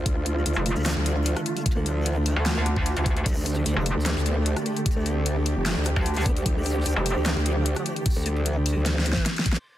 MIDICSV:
0, 0, Header, 1, 5, 480
1, 0, Start_track
1, 0, Key_signature, -1, "minor"
1, 0, Tempo, 400000
1, 71, Time_signature, 4, 2, 24, 8
1, 11514, End_track
2, 0, Start_track
2, 0, Title_t, "String section"
2, 0, Program_c, 0, 48
2, 0, Note_on_c, 0, 50, 83
2, 0, Note_on_c, 0, 57, 76
2, 0, Note_on_c, 0, 65, 91
2, 3888, Note_off_c, 0, 65, 0
2, 3910, Note_on_c, 0, 67, 90
2, 11514, Note_off_c, 0, 50, 0
2, 11514, Note_off_c, 0, 57, 0
2, 11514, Note_off_c, 0, 67, 0
2, 11514, End_track
3, 0, Start_track
3, 0, Title_t, "Wobble bass"
3, 0, Program_c, 1, 39
3, 71, Note_on_c, 1, 38, 98
3, 533, Note_off_c, 1, 38, 0
3, 550, Note_on_c, 1, 38, 96
3, 657, Note_off_c, 1, 38, 0
3, 917, Note_on_c, 1, 38, 93
3, 1137, Note_off_c, 1, 38, 0
3, 1157, Note_on_c, 1, 38, 96
3, 1617, Note_off_c, 1, 38, 0
3, 2117, Note_on_c, 1, 38, 96
3, 2817, Note_off_c, 1, 38, 0
3, 3911, Note_on_c, 1, 38, 101
3, 4373, Note_off_c, 1, 38, 0
3, 4391, Note_on_c, 1, 38, 95
3, 4497, Note_off_c, 1, 38, 0
3, 4758, Note_on_c, 1, 38, 96
3, 4977, Note_off_c, 1, 38, 0
3, 4998, Note_on_c, 1, 38, 99
3, 5457, Note_off_c, 1, 38, 0
3, 5957, Note_on_c, 1, 38, 99
3, 6657, Note_off_c, 1, 38, 0
3, 6678, Note_on_c, 1, 29, 94
3, 6897, Note_off_c, 1, 29, 0
3, 6917, Note_on_c, 1, 38, 99
3, 7137, Note_off_c, 1, 38, 0
3, 7510, Note_on_c, 1, 38, 98
3, 7732, Note_off_c, 1, 38, 0
3, 7750, Note_on_c, 1, 38, 98
3, 8212, Note_off_c, 1, 38, 0
3, 8230, Note_on_c, 1, 38, 96
3, 8337, Note_off_c, 1, 38, 0
3, 8597, Note_on_c, 1, 38, 97
3, 8817, Note_off_c, 1, 38, 0
3, 8838, Note_on_c, 1, 38, 101
3, 9297, Note_off_c, 1, 38, 0
3, 9797, Note_on_c, 1, 38, 98
3, 10497, Note_off_c, 1, 38, 0
3, 10518, Note_on_c, 1, 38, 96
3, 10977, Note_off_c, 1, 38, 0
3, 11478, Note_on_c, 1, 36, 100
3, 11514, Note_off_c, 1, 36, 0
3, 11514, End_track
4, 0, Start_track
4, 0, Title_t, "Wobble bass"
4, 0, Program_c, 2, 39
4, 677, Note_on_c, 2, 29, 99
4, 897, Note_off_c, 2, 29, 0
4, 2837, Note_on_c, 2, 38, 102
4, 3537, Note_off_c, 2, 38, 0
4, 3557, Note_on_c, 2, 38, 96
4, 3892, Note_off_c, 2, 38, 0
4, 4517, Note_on_c, 2, 29, 96
4, 4737, Note_off_c, 2, 29, 0
4, 7157, Note_on_c, 2, 38, 100
4, 7492, Note_off_c, 2, 38, 0
4, 8357, Note_on_c, 2, 29, 100
4, 8577, Note_off_c, 2, 29, 0
4, 11514, End_track
5, 0, Start_track
5, 0, Title_t, "Drums"
5, 71, Note_on_c, 9, 36, 127
5, 71, Note_on_c, 9, 42, 81
5, 191, Note_off_c, 9, 36, 0
5, 191, Note_off_c, 9, 42, 0
5, 311, Note_on_c, 9, 42, 54
5, 431, Note_off_c, 9, 42, 0
5, 550, Note_on_c, 9, 42, 80
5, 670, Note_off_c, 9, 42, 0
5, 790, Note_on_c, 9, 46, 86
5, 910, Note_off_c, 9, 46, 0
5, 1031, Note_on_c, 9, 38, 127
5, 1031, Note_on_c, 9, 39, 94
5, 1031, Note_on_c, 9, 42, 79
5, 1151, Note_off_c, 9, 38, 0
5, 1151, Note_off_c, 9, 39, 0
5, 1151, Note_off_c, 9, 42, 0
5, 1271, Note_on_c, 9, 42, 64
5, 1391, Note_off_c, 9, 42, 0
5, 1511, Note_on_c, 9, 42, 81
5, 1631, Note_off_c, 9, 42, 0
5, 1638, Note_on_c, 9, 37, 63
5, 1638, Note_on_c, 9, 42, 36
5, 1751, Note_off_c, 9, 42, 0
5, 1751, Note_on_c, 9, 42, 51
5, 1758, Note_off_c, 9, 37, 0
5, 1871, Note_off_c, 9, 42, 0
5, 1878, Note_on_c, 9, 42, 35
5, 1991, Note_off_c, 9, 42, 0
5, 1991, Note_on_c, 9, 36, 124
5, 1991, Note_on_c, 9, 42, 78
5, 2111, Note_off_c, 9, 36, 0
5, 2111, Note_off_c, 9, 42, 0
5, 2231, Note_on_c, 9, 42, 50
5, 2351, Note_off_c, 9, 42, 0
5, 2471, Note_on_c, 9, 42, 78
5, 2591, Note_off_c, 9, 42, 0
5, 2711, Note_on_c, 9, 46, 88
5, 2831, Note_off_c, 9, 46, 0
5, 2951, Note_on_c, 9, 38, 127
5, 2951, Note_on_c, 9, 39, 91
5, 2951, Note_on_c, 9, 42, 77
5, 3071, Note_off_c, 9, 38, 0
5, 3071, Note_off_c, 9, 39, 0
5, 3071, Note_off_c, 9, 42, 0
5, 3192, Note_on_c, 9, 37, 59
5, 3192, Note_on_c, 9, 42, 63
5, 3312, Note_off_c, 9, 37, 0
5, 3312, Note_off_c, 9, 42, 0
5, 3318, Note_on_c, 9, 36, 60
5, 3432, Note_on_c, 9, 42, 77
5, 3438, Note_off_c, 9, 36, 0
5, 3552, Note_off_c, 9, 42, 0
5, 3558, Note_on_c, 9, 42, 33
5, 3671, Note_on_c, 9, 36, 109
5, 3672, Note_off_c, 9, 42, 0
5, 3672, Note_on_c, 9, 42, 50
5, 3791, Note_off_c, 9, 36, 0
5, 3792, Note_off_c, 9, 42, 0
5, 3798, Note_on_c, 9, 42, 36
5, 3911, Note_on_c, 9, 36, 114
5, 3912, Note_off_c, 9, 42, 0
5, 3912, Note_on_c, 9, 42, 76
5, 4031, Note_off_c, 9, 36, 0
5, 4032, Note_off_c, 9, 42, 0
5, 4152, Note_on_c, 9, 42, 50
5, 4272, Note_off_c, 9, 42, 0
5, 4391, Note_on_c, 9, 42, 78
5, 4511, Note_off_c, 9, 42, 0
5, 4632, Note_on_c, 9, 46, 93
5, 4752, Note_off_c, 9, 46, 0
5, 4871, Note_on_c, 9, 38, 117
5, 4871, Note_on_c, 9, 39, 88
5, 4871, Note_on_c, 9, 42, 78
5, 4991, Note_off_c, 9, 38, 0
5, 4991, Note_off_c, 9, 39, 0
5, 4991, Note_off_c, 9, 42, 0
5, 5111, Note_on_c, 9, 42, 63
5, 5231, Note_off_c, 9, 42, 0
5, 5351, Note_on_c, 9, 42, 80
5, 5471, Note_off_c, 9, 42, 0
5, 5478, Note_on_c, 9, 37, 65
5, 5478, Note_on_c, 9, 42, 35
5, 5591, Note_off_c, 9, 42, 0
5, 5591, Note_on_c, 9, 42, 50
5, 5598, Note_off_c, 9, 37, 0
5, 5711, Note_off_c, 9, 42, 0
5, 5718, Note_on_c, 9, 42, 35
5, 5831, Note_off_c, 9, 42, 0
5, 5831, Note_on_c, 9, 36, 117
5, 5831, Note_on_c, 9, 42, 81
5, 5951, Note_off_c, 9, 36, 0
5, 5951, Note_off_c, 9, 42, 0
5, 6071, Note_on_c, 9, 42, 54
5, 6191, Note_off_c, 9, 42, 0
5, 6311, Note_on_c, 9, 42, 80
5, 6431, Note_off_c, 9, 42, 0
5, 6551, Note_on_c, 9, 46, 96
5, 6671, Note_off_c, 9, 46, 0
5, 6791, Note_on_c, 9, 38, 117
5, 6791, Note_on_c, 9, 39, 87
5, 6791, Note_on_c, 9, 42, 82
5, 6911, Note_off_c, 9, 38, 0
5, 6911, Note_off_c, 9, 39, 0
5, 6911, Note_off_c, 9, 42, 0
5, 7031, Note_on_c, 9, 37, 55
5, 7031, Note_on_c, 9, 42, 67
5, 7151, Note_off_c, 9, 37, 0
5, 7151, Note_off_c, 9, 42, 0
5, 7157, Note_on_c, 9, 36, 58
5, 7271, Note_on_c, 9, 42, 81
5, 7277, Note_off_c, 9, 36, 0
5, 7391, Note_off_c, 9, 42, 0
5, 7397, Note_on_c, 9, 42, 37
5, 7510, Note_on_c, 9, 36, 105
5, 7511, Note_off_c, 9, 42, 0
5, 7511, Note_on_c, 9, 42, 52
5, 7630, Note_off_c, 9, 36, 0
5, 7631, Note_off_c, 9, 42, 0
5, 7638, Note_on_c, 9, 42, 38
5, 7750, Note_on_c, 9, 36, 109
5, 7751, Note_off_c, 9, 42, 0
5, 7751, Note_on_c, 9, 42, 86
5, 7870, Note_off_c, 9, 36, 0
5, 7871, Note_off_c, 9, 42, 0
5, 7991, Note_on_c, 9, 42, 54
5, 8111, Note_off_c, 9, 42, 0
5, 8230, Note_on_c, 9, 42, 85
5, 8350, Note_off_c, 9, 42, 0
5, 8470, Note_on_c, 9, 46, 99
5, 8590, Note_off_c, 9, 46, 0
5, 8710, Note_on_c, 9, 38, 116
5, 8710, Note_on_c, 9, 39, 93
5, 8710, Note_on_c, 9, 42, 87
5, 8830, Note_off_c, 9, 38, 0
5, 8830, Note_off_c, 9, 39, 0
5, 8830, Note_off_c, 9, 42, 0
5, 8950, Note_on_c, 9, 42, 66
5, 9070, Note_off_c, 9, 42, 0
5, 9190, Note_on_c, 9, 42, 86
5, 9310, Note_off_c, 9, 42, 0
5, 9317, Note_on_c, 9, 37, 59
5, 9317, Note_on_c, 9, 42, 38
5, 9430, Note_off_c, 9, 42, 0
5, 9430, Note_on_c, 9, 42, 56
5, 9437, Note_off_c, 9, 37, 0
5, 9550, Note_off_c, 9, 42, 0
5, 9557, Note_on_c, 9, 42, 37
5, 9669, Note_off_c, 9, 42, 0
5, 9669, Note_on_c, 9, 42, 86
5, 9670, Note_on_c, 9, 36, 116
5, 9789, Note_off_c, 9, 42, 0
5, 9790, Note_off_c, 9, 36, 0
5, 9910, Note_on_c, 9, 42, 56
5, 10030, Note_off_c, 9, 42, 0
5, 10149, Note_on_c, 9, 42, 86
5, 10269, Note_off_c, 9, 42, 0
5, 10390, Note_on_c, 9, 46, 96
5, 10510, Note_off_c, 9, 46, 0
5, 10630, Note_on_c, 9, 38, 72
5, 10630, Note_on_c, 9, 42, 88
5, 10750, Note_off_c, 9, 38, 0
5, 10750, Note_off_c, 9, 42, 0
5, 10791, Note_on_c, 9, 38, 79
5, 10871, Note_on_c, 9, 42, 67
5, 10911, Note_off_c, 9, 38, 0
5, 10950, Note_on_c, 9, 38, 87
5, 10991, Note_off_c, 9, 42, 0
5, 10997, Note_on_c, 9, 36, 58
5, 11070, Note_off_c, 9, 38, 0
5, 11110, Note_on_c, 9, 38, 96
5, 11110, Note_on_c, 9, 42, 84
5, 11117, Note_off_c, 9, 36, 0
5, 11230, Note_off_c, 9, 38, 0
5, 11230, Note_off_c, 9, 42, 0
5, 11237, Note_on_c, 9, 42, 40
5, 11269, Note_on_c, 9, 38, 96
5, 11350, Note_off_c, 9, 42, 0
5, 11350, Note_on_c, 9, 36, 104
5, 11350, Note_on_c, 9, 42, 59
5, 11389, Note_off_c, 9, 38, 0
5, 11429, Note_on_c, 9, 38, 106
5, 11470, Note_off_c, 9, 36, 0
5, 11470, Note_off_c, 9, 42, 0
5, 11477, Note_on_c, 9, 42, 40
5, 11514, Note_off_c, 9, 38, 0
5, 11514, Note_off_c, 9, 42, 0
5, 11514, End_track
0, 0, End_of_file